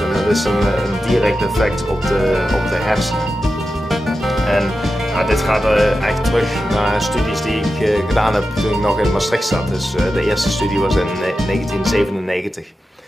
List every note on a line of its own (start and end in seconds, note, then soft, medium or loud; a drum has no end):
0.00 0.14 D#2 medium
0.00 0.12 G4 medium
0.00 closed hi-hat soft
0.06 low conga medium
0.10 0.16 F3 medium
0.10 0.29 C4 medium
0.10 0.15 D4 medium
0.10 shekere medium
0.14 0.43 D#2 medium
0.14 0.30 D#3 medium
0.14 0.27 D#5 medium
0.14 snare medium
0.14 closed hi-hat medium
0.14 high conga medium
0.14 low agogo medium
0.29 0.45 F3 medium
0.29 0.48 A#3 medium
0.29 0.45 D4 medium
0.29 closed hi-hat soft
0.29 low conga medium
0.29 shekere soft
0.39 shekere medium
0.45 0.61 B1 medium
0.45 0.90 F3 medium
0.45 0.86 C4 medium
0.45 0.59 G4 medium
0.45 closed hi-hat soft
0.45 low conga medium
0.45 low agogo medium
0.61 1.05 A#1 medium
0.61 0.71 C4 medium
0.61 1.54 A#4 medium
0.61 0.74 A#4 medium
0.61 3.40 C5 medium
0.61 1.54 D5 medium
0.61 kick medium
0.61 closed hi-hat medium
0.61 high conga medium
0.61 low conga medium
0.61 low agogo medium
0.61 shekere medium
0.77 0.95 D4 medium
0.77 0.90 A#4 medium
0.77 closed hi-hat medium
0.85 0.95 D#3 soft
0.85 0.94 C4 medium
0.85 shekere medium
0.93 1.25 D3 medium
0.93 1.24 A#3 medium
0.93 1.05 A#4 medium
0.93 closed hi-hat medium
0.93 low conga medium
0.93 low agogo medium
1.01 high conga medium
1.01 low conga soft
1.01 shekere soft
1.08 1.52 A#1 medium
1.08 1.26 D4 medium
1.08 1.21 D5 medium
1.08 snare medium
1.08 closed hi-hat medium
1.08 shekere medium
1.17 low conga medium
1.23 1.33 D3 medium
1.23 1.32 A#3 medium
1.23 1.36 A#5 medium
1.23 closed hi-hat medium
1.23 low conga soft
1.23 low agogo medium
1.33 shekere medium
1.39 1.52 A#5 medium
1.39 closed hi-hat medium
1.39 high conga loud
1.39 low conga medium
1.54 1.85 F1 medium
1.54 2.48 F4 medium
1.54 1.73 F4 medium
1.54 1.67 A4 medium
1.54 2.48 A4 medium
1.54 kick medium
1.54 closed hi-hat medium
1.54 low agogo medium
1.54 shekere medium
1.64 shekere soft
1.70 1.83 A4 medium
1.70 closed hi-hat soft
1.70 low conga medium
1.70 low agogo medium
1.79 high conga medium
1.79 shekere medium
1.86 2.02 F1 medium
1.86 1.99 A4 medium
1.86 closed hi-hat medium
1.94 low conga medium
1.94 shekere soft
2.02 2.32 F1 medium
2.02 2.20 C4 medium
2.02 2.15 F5 medium
2.02 snare medium
2.02 closed hi-hat medium
2.02 low agogo medium
2.02 shekere medium
2.06 2.22 F3 medium
2.19 2.38 G3 medium
2.19 2.37 C4 medium
2.19 2.36 D#4 medium
2.19 closed hi-hat soft
2.19 high conga medium
2.25 low conga medium
2.25 shekere medium
2.33 2.49 A1 medium
2.33 2.82 F3 medium
2.33 2.83 D4 loud
2.33 2.46 A4 medium
2.33 closed hi-hat soft
2.33 low agogo medium
2.33 shekere soft
2.48 2.93 A#1 medium
2.48 2.59 C4 medium
2.48 3.43 D4 medium
2.48 2.61 A#4 medium
2.48 4.36 A#4 medium
2.48 kick medium
2.48 closed hi-hat medium
2.48 high conga medium
2.48 low conga medium
2.48 low agogo medium
2.48 shekere medium
2.65 2.82 D4 medium
2.65 2.77 A#4 medium
2.65 closed hi-hat soft
2.71 low conga soft
2.71 shekere medium
2.80 3.13 F3 medium
2.80 3.12 C4 medium
2.80 2.93 A#4 medium
2.80 closed hi-hat soft
2.80 low conga medium
2.80 low agogo medium
2.87 high conga medium
2.87 low conga soft
2.87 shekere soft
2.95 3.40 A#1 medium
2.95 3.15 D4 medium
2.95 3.08 D5 medium
2.95 snare medium
2.95 closed hi-hat medium
2.95 shekere medium
3.05 low conga medium
3.11 3.27 D#3 medium
3.11 3.27 C4 medium
3.11 3.24 A#5 medium
3.11 closed hi-hat medium
3.11 low conga soft
3.11 low agogo medium
3.19 shekere medium
3.27 3.40 A#5 medium
3.27 closed hi-hat medium
3.27 high conga medium
3.27 low conga loud
3.42 3.72 D#2 medium
3.42 4.37 D#4 medium
3.42 3.61 D#4 medium
3.42 3.56 G4 medium
3.42 4.37 G4 medium
3.42 kick medium
3.42 closed hi-hat medium
3.42 low agogo medium
3.42 shekere medium
3.51 shekere soft
3.58 3.71 G4 medium
3.58 closed hi-hat medium
3.58 low conga medium
3.58 low agogo medium
3.66 high conga medium
3.66 shekere medium
3.74 3.89 D#2 medium
3.74 3.87 G4 medium
3.74 closed hi-hat medium
3.83 low conga medium
3.83 shekere soft
3.90 4.19 D#2 medium
3.90 3.98 D#3 medium
3.90 3.98 A#3 loud
3.90 4.03 D#5 medium
3.90 snare medium
3.90 closed hi-hat medium
3.90 low agogo medium
3.90 shekere medium
4.06 4.14 F3 medium
4.06 4.24 A#3 medium
4.06 4.13 D4 medium
4.06 closed hi-hat soft
4.06 high conga medium
4.14 low conga medium
4.14 shekere medium
4.21 4.36 C2 medium
4.21 4.70 F3 medium
4.21 4.71 C4 loud
4.21 4.33 G4 medium
4.21 closed hi-hat soft
4.21 low agogo medium
4.21 shekere soft
4.37 4.80 A#1 medium
4.37 4.46 C4 medium
4.37 5.30 D4 medium
4.37 5.30 A#4 medium
4.37 4.50 A#4 medium
4.37 5.30 C5 medium
4.37 kick medium
4.37 closed hi-hat medium
4.37 high conga medium
4.37 low conga medium
4.37 low agogo medium
4.37 shekere medium
4.52 4.70 D4 medium
4.52 4.65 A#4 medium
4.52 closed hi-hat soft
4.60 low conga soft
4.60 shekere medium
4.68 4.99 D3 medium
4.68 4.99 A#3 medium
4.68 4.81 A#4 medium
4.68 closed hi-hat soft
4.68 low conga medium
4.68 low agogo medium
4.76 high conga medium
4.76 low conga soft
4.76 shekere soft
4.83 5.27 A#1 medium
4.83 5.00 D4 medium
4.83 4.96 D5 medium
4.83 snare medium
4.83 closed hi-hat medium
4.83 shekere medium
4.92 low conga medium
4.99 5.18 D3 medium
4.99 5.15 A#3 medium
4.99 5.12 F5 medium
4.99 closed hi-hat soft
4.99 low conga soft
4.99 low agogo medium
5.08 shekere medium
5.13 5.32 C3 medium
5.13 5.32 A3 medium
5.13 5.27 A#5 medium
5.13 closed hi-hat soft
5.13 high conga medium
5.13 low conga medium
5.30 5.59 F1 loud
5.30 5.57 C3 medium
5.30 5.55 G3 medium
5.30 6.23 F4 medium
5.30 5.48 F4 medium
5.30 5.43 A4 medium
5.30 6.24 A4 medium
5.30 7.16 C5 medium
5.30 kick medium
5.30 closed hi-hat medium
5.30 low agogo medium
5.30 shekere medium
5.38 shekere soft
5.46 5.59 A4 medium
5.46 closed hi-hat soft
5.46 low conga medium
5.46 low agogo medium
5.53 5.64 A2 medium
5.53 5.61 F3 medium
5.53 high conga medium
5.53 shekere medium
5.60 5.77 F1 medium
5.60 5.78 C3 medium
5.60 5.75 A3 medium
5.60 5.74 A4 medium
5.60 closed hi-hat soft
5.70 low conga medium
5.70 shekere soft
5.76 6.06 F1 medium
5.76 6.00 C3 medium
5.76 5.98 A3 loud
5.76 muted clean electric guitar stroke medium
5.76 snare medium
5.76 closed hi-hat medium
5.76 low agogo medium
5.76 shekere medium
5.94 6.11 C4 medium
5.94 closed hi-hat soft
6.00 6.09 A#2 medium
6.00 6.07 G3 medium
6.00 low conga medium
6.00 shekere medium
6.08 6.23 F1 medium
6.08 6.24 C3 medium
6.08 6.23 A3 medium
6.08 6.21 A4 medium
6.08 closed hi-hat soft
6.08 low agogo medium
6.08 shekere soft
6.23 6.68 A#1 medium
6.23 6.54 D3 medium
6.23 6.53 A#3 medium
6.23 6.34 C4 medium
6.23 7.17 D4 medium
6.23 6.37 A#4 medium
6.23 7.17 A#4 medium
6.23 kick medium
6.23 closed hi-hat medium
6.23 high conga medium
6.23 low conga medium
6.23 low agogo medium
6.23 shekere medium
6.39 6.52 A#4 medium
6.39 closed hi-hat medium
6.43 6.59 D4 medium
6.43 low conga soft
6.43 shekere medium
6.54 6.92 A#2 medium
6.54 6.91 G3 medium
6.54 6.67 A#4 medium
6.54 closed hi-hat medium
6.54 low conga loud
6.54 low agogo medium
6.63 high conga medium
6.63 low conga soft
6.63 shekere soft
6.70 7.15 A#1 medium
6.70 6.83 D5 medium
6.70 snare medium
6.70 closed hi-hat medium
6.70 shekere medium
6.74 6.90 D4 medium
6.86 6.99 A#5 medium
6.86 closed hi-hat medium
6.86 low conga soft
6.86 low agogo medium
6.94 7.03 A2 medium
6.94 7.02 F3 medium
6.94 shekere medium
7.02 7.17 D#3 medium
7.02 7.18 C4 medium
7.02 7.14 A#5 medium
7.02 snare soft
7.02 closed hi-hat medium
7.02 high conga loud
7.02 low conga loud
7.11 low conga soft
7.17 7.47 D#2 medium
7.17 7.77 D#3 medium
7.17 7.77 A#3 medium
7.17 8.11 D#4 medium
7.17 7.35 D#4 medium
7.17 7.30 G4 medium
7.17 8.11 G4 medium
7.17 8.08 A#4 medium
7.17 kick medium
7.17 closed hi-hat medium
7.17 low agogo medium
7.17 shekere medium
7.25 low conga soft
7.25 shekere soft
7.32 7.45 G4 medium
7.32 closed hi-hat soft
7.32 high conga soft
7.32 low agogo medium
7.40 shekere medium
7.48 7.64 D#2 medium
7.48 7.61 G4 medium
7.48 closed hi-hat soft
7.48 high conga medium
7.63 7.94 D#2 medium
7.63 7.77 D#5 medium
7.63 snare medium
7.63 closed hi-hat medium
7.63 high conga medium
7.63 low agogo medium
7.63 shekere medium
7.80 7.97 A#3 medium
7.80 closed hi-hat soft
7.80 low conga medium
7.86 shekere medium
7.93 8.11 F2 medium
7.93 8.08 G4 medium
7.93 closed hi-hat soft
7.93 low conga medium
7.93 low agogo medium
7.93 shekere soft
8.09 8.54 A#1 medium
8.09 8.20 C4 medium
8.09 9.04 D4 medium
8.09 9.03 A#4 medium
8.09 8.23 A#4 medium
8.09 10.89 C5 medium
8.09 kick medium
8.09 closed hi-hat medium
8.09 high conga medium
8.09 low conga medium
8.09 low agogo medium
8.09 shekere medium
8.18 shekere soft
8.26 8.44 D4 medium
8.26 8.39 A#4 medium
8.26 closed hi-hat medium
8.33 low conga medium
8.33 shekere medium
8.42 8.55 A#4 medium
8.42 closed hi-hat soft
8.42 low agogo medium
8.50 high conga medium
8.50 low conga soft
8.57 9.01 A#1 medium
8.57 8.74 D4 medium
8.57 8.70 D5 medium
8.57 snare medium
8.57 closed hi-hat medium
8.57 low conga medium
8.57 shekere loud
8.65 shekere soft
8.73 8.86 A#5 medium
8.73 closed hi-hat medium
8.73 low agogo medium
8.80 low conga medium
8.80 shekere medium
8.88 9.02 A#5 medium
8.88 snare soft
8.88 closed hi-hat medium
8.88 high conga loud
8.96 low conga soft
9.04 9.19 F1 medium
9.04 9.98 F4 medium
9.04 9.22 F4 medium
9.04 9.17 A4 medium
9.04 9.98 A4 medium
9.04 kick medium
9.04 closed hi-hat medium
9.04 low conga loud
9.04 low agogo medium
9.04 shekere medium
9.19 9.32 A4 medium
9.19 closed hi-hat medium
9.19 low agogo medium
9.19 shekere soft
9.27 high conga medium
9.27 low conga medium
9.27 shekere medium
9.35 9.48 A4 medium
9.35 closed hi-hat soft
9.35 low conga soft
9.35 shekere soft
9.51 9.95 C2 medium
9.51 9.64 F5 medium
9.51 snare medium
9.51 closed hi-hat medium
9.51 low conga loud
9.51 low agogo medium
9.51 shekere loud
9.60 low conga soft
9.67 9.85 C4 medium
9.67 closed hi-hat soft
9.67 high conga medium
9.74 low conga medium
9.74 shekere medium
9.83 closed hi-hat soft
9.83 low agogo medium
9.98 10.42 A#1 loud
9.98 10.07 A#3 medium
9.98 10.91 D4 medium
9.98 10.11 A#4 medium
9.98 11.84 A#4 medium
9.98 kick medium
9.98 closed hi-hat medium
9.98 high conga medium
9.98 low conga loud
9.98 low agogo medium
9.98 shekere medium
10.06 shekere soft
10.14 10.31 C4 medium
10.14 10.27 A#4 medium
10.14 closed hi-hat soft
10.22 low conga medium
10.22 shekere medium
10.29 10.42 A#4 medium
10.29 closed hi-hat soft
10.29 low agogo medium
10.37 high conga medium
10.37 low conga soft
10.44 10.89 A#1 medium
10.44 10.57 D5 medium
10.44 snare medium
10.44 closed hi-hat medium
10.44 low conga loud
10.44 shekere medium
10.54 shekere soft
10.60 10.73 A#5 medium
10.60 closed hi-hat medium
10.60 low agogo medium
10.68 low conga medium
10.68 shekere medium
10.75 10.89 A#5 medium
10.75 closed hi-hat medium
10.75 high conga loud
10.85 low conga soft
10.91 11.07 D#2 medium
10.91 11.08 D#4 medium
10.91 11.85 D#4 medium
10.91 11.84 G4 medium
10.91 11.04 G4 medium
10.91 kick medium
10.91 closed hi-hat medium
10.91 low conga loud
10.91 low agogo medium
10.91 shekere medium
11.07 11.20 G4 medium
11.07 closed hi-hat medium
11.07 low agogo medium
11.07 shekere soft
11.15 high conga medium
11.15 low conga medium
11.15 shekere medium
11.23 11.36 G4 medium
11.23 closed hi-hat medium
11.23 low conga soft
11.23 shekere soft
11.38 11.82 A#1 medium
11.38 11.51 D#5 medium
11.38 snare medium
11.38 closed hi-hat medium
11.38 low conga medium
11.38 low agogo medium
11.38 shekere medium
11.54 11.71 A#3 medium
11.54 closed hi-hat medium
11.54 high conga medium
11.63 low conga medium
11.63 shekere medium
11.69 11.82 G4 medium
11.69 closed hi-hat medium
11.69 low agogo medium
11.85 12.01 A#1 loud
11.85 11.96 A#3 medium
11.85 12.00 D4 medium
11.85 12.00 A#4 medium
11.85 12.01 A#4 medium
11.85 12.00 C5 medium
11.85 12.00 D5 medium
11.85 snare medium
11.85 high conga medium
11.85 low agogo loud
11.85 shekere medium